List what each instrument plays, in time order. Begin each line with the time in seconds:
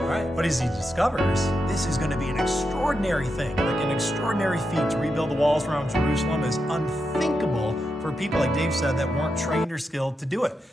Already playing: upright bass E1, grand piano E2 E3 G#4 E5
0.00 grand piano B3 E4 G#4 B4 C#5
0.40 grand piano C#5
0.60 grand piano F#5
0.81 grand piano E5
1.18 upright bass F#1, grand piano F#1 F#2 F#3 C#4 E4 A4 C#5, harmonium E3 A3 F#4, pedal steel guitar F#4
2.39 grand piano F#3 E4 F#4 A4 B4 F#5
3.56 upright bass A1, grand piano A1 A2 A3 C#4 E4 B4 C#5 E5, harmonium B2 C#4, pedal steel guitar G#4
4.76 grand piano A3 C#4 E4 B4 C#5 E5
5.94 upright bass D2, grand piano D2 D3 F#3 D4 F#4 A4 D5 F#5, harmonium D3 F#4, pedal steel guitar F#4
7.15 grand piano F#3 D4 F#4 A4 D5
8.32 upright bass E2, grand piano E2 E3 A3 C#4 E4 A4 B4 C#5, harmonium B2 E4, pedal steel guitar E4
9.51 grand piano A3 E4 A4 E5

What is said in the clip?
Right. But as he discovers, this is going to be an extraordinary thing, like an extraordinary feat to rebuild the walls around Jerusalem is unthinkable for people, like Dave said, that weren't trained or skilled to do it